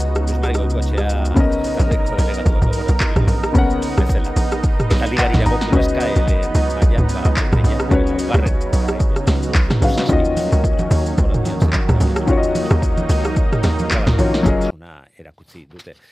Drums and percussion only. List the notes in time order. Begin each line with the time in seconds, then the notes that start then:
0.00 shaker
0.15 cross-stick, shaker
0.27 shaker
0.43 cross-stick, shaker
0.54 cross-stick, shaker
0.70 shaker
0.82 shaker
0.98 cross-stick, shaker
1.10 shaker
1.25 shaker
1.37 kick, shaker
1.52 shaker
1.64 open hi-hat, shaker
1.79 shaker
1.91 kick, shaker
2.06 shaker
2.18 open hi-hat, shaker
2.34 shaker
2.46 kick, shaker
2.62 mid tom, shaker
2.73 open hi-hat, shaker
2.88 shaker
3.00 kick, clap, shaker
3.16 cross-stick, mid tom, shaker
3.28 open hi-hat, shaker
3.44 cross-stick, shaker
3.55 kick, shaker
3.70 shaker
3.82 open hi-hat, shaker
3.97 cross-stick, shaker
4.09 kick, shaker
4.24 shaker
4.36 open hi-hat, shaker
4.52 cross-stick, shaker
4.64 kick, shaker
4.80 cross-stick, mid tom, shaker
4.90 cross-stick, snare, open hi-hat, shaker
5.06 shaker
5.18 kick, clap, shaker
5.34 snare, mid tom, shaker
5.46 open hi-hat, shaker
5.61 snare, shaker
5.73 kick, shaker
5.88 shaker
6.00 open hi-hat, shaker
6.16 shaker
6.28 kick, shaker
6.43 shaker
6.55 open hi-hat, shaker
6.70 shaker
6.82 kick, shaker
6.98 mid tom, shaker
7.09 open hi-hat, shaker
7.25 shaker
7.36 kick, clap, shaker
7.52 cross-stick, mid tom, shaker
7.64 open hi-hat, shaker
7.80 cross-stick, shaker
7.91 kick, shaker
8.07 shaker
8.19 open hi-hat, shaker
8.34 cross-stick, shaker
8.46 kick, shaker
8.61 shaker
8.73 open hi-hat, shaker
8.88 cross-stick, shaker
9.00 kick, shaker
9.16 cross-stick, shaker
9.27 cross-stick, snare, open hi-hat, shaker
9.43 shaker
9.55 kick, clap, shaker
9.71 cross-stick, snare, mid tom, shaker
9.82 open hi-hat, shaker
9.98 snare, shaker
10.09 kick, shaker
10.25 shaker
10.37 open hi-hat, high conga, shaker
10.52 shaker
10.64 kick, shaker
10.79 high conga, shaker
10.91 open hi-hat, low conga, shaker
11.06 shaker
11.18 kick, shaker
11.34 mid tom, shaker
11.45 open hi-hat, high conga, shaker
11.61 high conga, shaker
11.73 kick, clap, high conga, low conga, shaker
11.89 cross-stick, mid tom, shaker
12.00 open hi-hat, high conga, shaker
12.16 cross-stick, shaker
12.28 kick, shaker
12.43 shaker
12.55 open hi-hat, high conga, shaker
12.70 cross-stick, shaker
12.82 kick, shaker
12.97 high conga, shaker
13.09 open hi-hat, shaker
13.24 cross-stick, shaker
13.36 kick, shaker
13.52 cross-stick, mid tom, shaker
13.63 cross-stick, snare, open hi-hat, high conga, shaker
13.79 high conga, shaker
13.91 kick, clap, high conga, low conga, shaker
14.07 snare, mid tom, shaker
14.18 open hi-hat, high conga, shaker
14.34 snare, shaker
14.46 kick, shaker
14.61 shaker